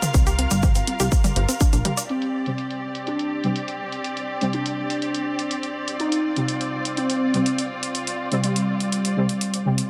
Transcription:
Already playing: string section F4 A#4 F5
0.02 synth arpeggio sound C4, closed hi-hat, mid tom, shaker
0.14 analog synth bass C2, synth arpeggio sound C4, kick, closed hi-hat, shaker
0.27 synth arpeggio sound G4, closed hi-hat, shaker
0.39 synth arpeggio sound C4, closed hi-hat
0.51 analog synth bass G1, synth arpeggio sound G3, closed hi-hat, shaker
0.63 synth arpeggio sound C4, kick, closed hi-hat, mid tom, shaker
0.75 synth arpeggio sound C4, closed hi-hat, shaker
0.87 synth arpeggio sound C4, closed hi-hat
1.00 analog synth bass C2, synth arpeggio sound G4, closed hi-hat, shaker
1.12 synth arpeggio sound C4, kick, closed hi-hat, shaker
1.24 synth arpeggio sound G3, closed hi-hat, mid tom, shaker
1.36 analog synth bass G1, synth arpeggio sound C5, closed hi-hat
1.49 synth arpeggio sound C4, closed hi-hat, shaker
1.60 synth arpeggio sound D4, kick, closed hi-hat, shaker
1.73 analog synth bass A#1, synth arpeggio sound D4, closed hi-hat, shaker
1.85 synth arpeggio sound G3, closed hi-hat, mid tom
1.97 synth arpeggio sound D5, closed hi-hat, shaker
2.09 analog polysynth C4, string section C4 G4 D5, closed hi-hat
2.22 closed hi-hat
2.46 synth stab C3 G3 C4, closed hi-hat
2.58 closed hi-hat
2.71 closed hi-hat
2.95 closed hi-hat
3.07 analog polysynth D4, closed hi-hat
3.19 closed hi-hat
3.44 synth stab C3 G3 C4, closed hi-hat
3.56 closed hi-hat
3.68 closed hi-hat
3.92 closed hi-hat
4.04 closed hi-hat
4.17 closed hi-hat
4.41 synth stab C3 G3 C4, closed hi-hat
4.53 analog polysynth D4, closed hi-hat
4.66 closed hi-hat
4.90 closed hi-hat
5.02 closed hi-hat
5.14 closed hi-hat
5.39 closed hi-hat
5.51 closed hi-hat
5.63 closed hi-hat
5.88 closed hi-hat
6.00 analog polysynth D#4, string section F4, closed hi-hat
6.12 closed hi-hat
6.36 synth stab C3 G3 C4, closed hi-hat
6.48 closed hi-hat
6.61 closed hi-hat
6.85 closed hi-hat
6.97 analog polysynth C4, closed hi-hat
7.10 closed hi-hat
7.34 synth stab C3 G3 C4, closed hi-hat
7.46 closed hi-hat
7.58 closed hi-hat
7.83 closed hi-hat
7.95 closed hi-hat
8.07 closed hi-hat
8.32 synth stab C3 G3 C4, closed hi-hat
8.43 analog polysynth G3, closed hi-hat
8.56 closed hi-hat
8.80 closed hi-hat
8.92 closed hi-hat
9.05 closed hi-hat
9.17 synth stab C3 G3 C4
9.29 closed hi-hat
9.41 closed hi-hat
9.54 closed hi-hat
9.66 synth stab C3 G3 C4
9.78 closed hi-hat

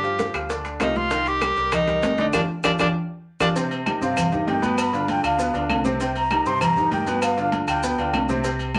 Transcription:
Already playing: fingered electric bass G2, tenor saxophone G4
0.03 grand piano F3 F4 G4, high bongo, high conga, maracas
0.19 high bongo, high conga, high timbale, low timbale, maracas
0.34 fingered electric bass D2, grand piano F3 F4 G4, high bongo, high conga, high timbale, claves, maracas
0.49 grand piano D3 D4 D5, high bongo, high conga, maracas
0.65 high conga, high timbale, maracas
0.80 fingered electric bass C2, grand piano F3 F4 G4, tenor saxophone D#4, high bongo, low bongo, high conga, high timbale, low timbale, claves, maracas
0.95 tenor saxophone F4, high bongo, high conga, maracas
1.11 grand piano D#3 D#4 D#5, high bongo, maracas
1.26 tenor saxophone G4, high conga, high timbale, maracas
1.41 grand piano G3 G4 A#4, high bongo, high conga, high timbale, low timbale, claves, maracas
1.56 fingered electric bass C2, grand piano G3 G4 A#4, high conga, maracas
1.72 tenor saxophone D#4, high bongo, high conga, low conga, high timbale, claves, maracas
1.87 grand piano G3 G4 A#4, high conga, low conga, high timbale, maracas
2.02 fingered electric bass G1, high bongo, low bongo, high conga, low timbale, maracas
2.18 grand piano D3 D4 D5, tenor saxophone D#4, high conga, high timbale, maracas
2.32 fingered electric bass G1, grand piano D4 F4 G4, tenor saxophone D4, high bongo, low conga, high timbale, claves, maracas
2.63 fingered electric bass G1, grand piano D4 F4 G4, tenor saxophone D4, high bongo, low conga, high timbale, claves, maracas
2.78 fingered electric bass G1, grand piano D4 F4 G4, tenor saxophone D4, high bongo, low conga, high timbale, claves, maracas
3.40 fingered electric bass G1, grand piano D4 F4 G4, tenor saxophone D4, high bongo, low conga, high timbale, claves, maracas
3.56 grand piano C3 C4 C5, cowbell, high conga, low agogo, maracas
3.71 high conga, low agogo, maracas
3.86 grand piano D#3 D#4 G4, cowbell, high conga, low agogo, claves, maracas
4.01 fingered electric bass G2, grand piano C3 C4 C5, ocarina F5, high conga, maracas
4.17 cowbell, high conga, low conga, low agogo, claves, maracas
4.32 grand piano D#3 D#4 G4, high conga, low conga, maracas
4.47 fingered electric bass G2, grand piano D#3 D#4 G4, ocarina G5, cowbell, high conga, low timbale, low agogo, maracas
4.62 grand piano B2 B3 B4, high conga, low agogo, maracas
4.78 ocarina B5, cowbell, high conga, low agogo, claves, maracas
4.93 grand piano D3 D4 F4, cowbell, high conga, maracas
5.08 ocarina G5, cowbell, high conga, low agogo, maracas
5.23 fingered electric bass D2, grand piano D3 D4 F4, ocarina F5, high conga, low agogo, claves, maracas
5.38 grand piano B2 B3 B4, cowbell, high conga, maracas
5.53 fingered electric bass D2, grand piano D3 D4 F4, high conga, low agogo, maracas
5.69 fingered electric bass C2, cowbell, high conga, low timbale, low agogo, claves, maracas
5.85 grand piano C3 C4 C5, high conga, maracas
6.00 grand piano C3 C4 C5, ocarina G5, cowbell, high conga, low agogo, maracas
6.15 ocarina A#5, high conga, low agogo, maracas
6.31 grand piano D#3 D#4 G4, cowbell, high conga, low agogo, claves, maracas
6.45 fingered electric bass G2, grand piano C3 C4 C5, ocarina C6, high conga, maracas
6.61 ocarina A#5, cowbell, high conga, low conga, low agogo, claves, maracas
6.76 grand piano D#3 D#4 G4, high conga, low conga, maracas
6.91 fingered electric bass G2, grand piano D#3 D#4 G4, ocarina G5, cowbell, high conga, low agogo, maracas
7.06 grand piano B2 B3 B4, high conga, low agogo, maracas
7.22 ocarina F5, cowbell, high conga, low agogo, claves, maracas
7.37 grand piano D3 D4 F4, cowbell, high conga, maracas
7.52 cowbell, high conga, low agogo, maracas
7.67 fingered electric bass D2, grand piano D3 D4 F4, ocarina G5, high conga, low agogo, claves, maracas
7.83 grand piano B2 B3 B4, cowbell, high conga, maracas
7.98 fingered electric bass D2, grand piano D3 D4 F4, high conga, low agogo, maracas
8.13 fingered electric bass C2, cowbell, high conga, low timbale, low agogo, claves, maracas
8.29 grand piano C3 C4 C5, high conga, maracas
8.44 grand piano C3 C4 C5, cowbell, low agogo, maracas
8.59 high conga, low agogo, maracas
8.74 grand piano D#3, cowbell, high conga, low agogo, claves, maracas

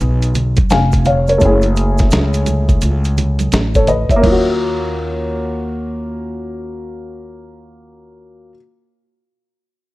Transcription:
Already playing: upright piano B3 D#4 F4 G#4
0.00 upright bass B1
0.22 closed hi-hat, maracas
0.35 closed hi-hat, low conga, maracas
0.56 muted upright bass stroke, kick, closed hi-hat, high conga, maracas
0.70 upright bass F1, upright piano F5 G#5, snare, closed hi-hat, maracas
0.92 kick, closed hi-hat, maracas
1.05 upright piano C#5 F5, closed hi-hat, low conga, maracas
1.27 upright piano A#4 C#5, closed hi-hat, high conga, maracas
1.38 upright bass F#1, upright piano A3 C#4, kick, closed hi-hat, maracas
1.43 upright piano E4 G#4
1.62 closed hi-hat, maracas
1.76 closed hi-hat, maracas
1.98 kick, snare, closed hi-hat, maracas
2.11 upright bass C#2, snare, closed hi-hat, maracas
2.34 closed hi-hat, maracas
2.46 closed hi-hat, high conga, low conga, maracas
2.69 kick, closed hi-hat, maracas
2.81 upright bass C#2, closed hi-hat, maracas
3.04 closed hi-hat, maracas
3.18 closed hi-hat, low conga, maracas
3.39 closed hi-hat, high conga, maracas
3.52 upright bass A1, snare, closed hi-hat, maracas
3.75 upright piano A4 C#5, kick, closed hi-hat, maracas
3.87 upright piano B4 D#5, closed hi-hat, low conga, maracas
4.09 upright piano C#5 E5, muted upright bass stroke, kick, closed hi-hat, high conga, maracas
4.16 upright piano A#3
4.21 upright bass D#2, upright piano C#4, kick, crash, high conga
4.26 upright piano F4
4.31 upright piano F#4

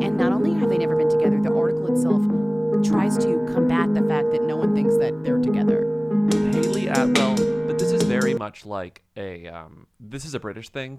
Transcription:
Already playing: 808-style bass G#1, felt piano B2 D#3 G#3 D#4, impact
0.19 808-style bass G#1, synth keys B3 B4
0.40 synth keys G#3 G#4
0.61 synth keys A#3 A#4
1.24 808-style bass G#1, synth keys G#3 G#4
1.46 synth keys A#3 A#4
1.88 synth keys B3 B4
2.10 synth keys G#3 G#4
2.30 808-style bass G#1, synth keys A#3 A#4
2.72 synth keys G#3 G#4
2.90 808-style bass G#1, felt piano D#3 G#3, synth keys G#4
2.94 felt piano B2 D#4, synth keys G#3
3.15 synth keys A#3 A#4
3.56 808-style bass G#1, synth keys B3 B4
3.78 synth keys G#3 G#4
3.99 synth keys A#3 A#4
4.62 808-style bass G#1, synth keys G#3 G#4
4.84 synth keys A#3 A#4
5.26 synth keys B3 B4
5.47 synth keys G#3 G#4
5.67 808-style bass G#1, synth keys A#3 A#4
6.11 synth keys G#3 G#4
6.28 808-style bass G#1, felt piano D#3 G#3, synth keys G#4, kick, closed hi-hat
6.33 felt piano B2 D#4, synth keys G#3
6.53 synth keys A#3 A#4, closed hi-hat
6.63 closed hi-hat
6.73 closed hi-hat
6.95 synth keys B3 B4, closed hi-hat
7.15 synth keys G#3 G#4, finger snap, snare, closed hi-hat
7.37 808-style bass G#1, synth keys A#3 A#4, kick, closed hi-hat
7.79 808-style bass A#1, closed hi-hat
8.00 808-style bass G#1, synth keys G#3 G#4, kick, closed hi-hat
8.21 synth keys A#3 A#4, closed hi-hat

